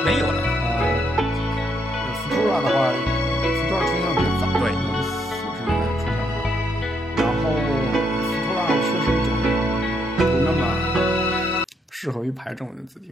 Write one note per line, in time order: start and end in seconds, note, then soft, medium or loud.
0.00 1.15 E3 medium
0.00 1.69 E3 medium
0.00 1.15 F#3 medium
0.00 0.81 B3 medium
0.00 1.21 E4 medium
0.00 1.19 F#4 medium
0.00 0.05 B4 medium
0.00 4.15 B4 medium
0.00 1.21 C#5 loud
0.00 1.16 F#5 medium
0.00 1.16 E6 medium
0.05 0.42 F#1 medium
0.05 0.81 B3 medium
0.05 0.77 D4 medium
0.05 0.83 B4 medium
0.44 0.80 B1 medium
0.44 3.43 E4 medium
0.80 1.17 E1 medium
0.80 1.57 B3 medium
0.80 0.90 B3 medium
0.80 0.89 G#4 medium
1.18 3.03 A1 loud
1.18 4.19 A3 medium
1.18 2.28 C#4 medium
1.18 2.34 A4 loud
1.18 1.93 B4 medium
1.18 4.16 E5 medium
1.18 5.65 C#6 medium
1.57 2.31 C#4 medium
1.94 2.68 B4 medium
2.29 4.15 A3 medium
2.29 3.81 B3 medium
2.29 4.14 C#4 medium
2.29 3.06 C#4 medium
2.29 2.67 D4 medium
2.29 2.69 B4 medium
2.66 3.40 E4 medium
2.66 4.19 B4 medium
2.66 3.45 C#5 loud
3.07 4.15 B1 medium
3.07 3.80 C#4 medium
3.42 4.26 E4 medium
3.42 3.79 E4 medium
3.42 3.82 B4 medium
3.80 4.17 B3 medium
3.80 4.26 C#4 medium
3.80 4.20 G#4 medium
4.17 5.65 F#1 loud
4.17 5.77 F#2 medium
4.17 5.27 F#3 medium
4.17 5.27 A3 medium
4.17 4.54 C#4 medium
4.17 4.93 F#4 medium
4.17 4.53 A4 medium
4.17 5.67 A4 medium
4.17 5.68 F#5 medium
4.55 5.30 A3 medium
4.55 5.65 C#4 medium
4.55 5.72 A4 medium
4.94 5.77 F#4 medium
5.31 5.77 A3 medium
5.67 6.07 E1 loud
5.67 6.77 E3 medium
5.67 7.19 E3 medium
5.67 6.77 G#3 soft
5.67 6.78 B3 medium
5.67 6.76 G#4 medium
5.67 7.17 G#4 medium
5.67 7.17 E5 medium
5.67 7.17 B5 medium
6.07 6.42 A1 medium
6.07 6.82 B3 medium
6.45 6.83 G#1 medium
6.45 9.45 E4 medium
6.82 7.17 E1 medium
6.82 7.57 B3 medium
7.17 9.03 A1 loud
7.17 8.27 A2 medium
7.17 7.89 A3 loud
7.17 10.20 A3 loud
7.17 7.90 C#4 loud
7.17 7.90 E4 loud
7.17 7.90 B4 loud
7.17 11.64 B4 medium
7.17 7.94 B4 medium
7.17 10.17 A5 medium
7.17 10.16 C#6 medium
7.58 8.31 C#4 medium
7.92 8.65 A3 medium
7.92 8.65 C#4 medium
7.92 8.65 E4 medium
7.92 8.65 B4 loud
7.92 8.70 B4 medium
8.32 9.06 C#4 medium
8.68 9.04 A3 medium
8.68 9.04 C#4 medium
8.68 9.04 E4 medium
8.68 9.05 B4 loud
8.68 10.21 B4 medium
9.06 10.16 B1 medium
9.06 9.42 A3 medium
9.06 9.42 C#4 medium
9.06 9.81 C#4 medium
9.06 9.43 E4 medium
9.06 9.43 B4 medium
9.43 10.15 A3 loud
9.43 10.15 C#4 medium
9.43 10.15 E4 medium
9.43 11.64 E4 medium
9.43 10.16 B4 medium
9.82 10.27 C#4 medium
10.18 11.64 E1 loud
10.18 11.64 E3 medium
10.18 10.90 F#3 loud
10.18 10.90 B3 loud
10.18 10.90 E4 loud
10.18 10.91 B4 loud
10.18 10.95 B4 medium
10.18 11.64 F#5 medium
10.18 11.64 E6 loud
10.58 11.32 B3 medium
10.94 11.64 F#3 medium
10.94 11.64 B3 medium
10.94 11.64 E4 medium
10.94 11.64 B4 medium
10.94 11.64 C#5 loud
11.32 11.64 B3 medium